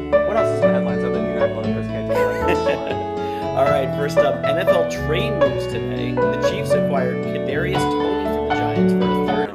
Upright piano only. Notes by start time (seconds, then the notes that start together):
Already playing: E5
0.13 D5
0.37 E5
0.62 D5
1.41 C#5
2.09 C#5
2.15 B4
2.42 A4
2.66 C#5
3.66 E5
4.17 D5
4.44 E5
4.67 D5
5.41 C#5
6.17 B4
6.43 C#5
6.70 D5
7.75 F#5
8.25 E5
8.50 F#5
9.28 F#5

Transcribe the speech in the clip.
what else is in the headlines other than you not going to Chris Canty's wedding? What's this line? All right, first up, NFL trade news today. The Chiefs acquired Kadarius Toney from the Giants for a third Yeah.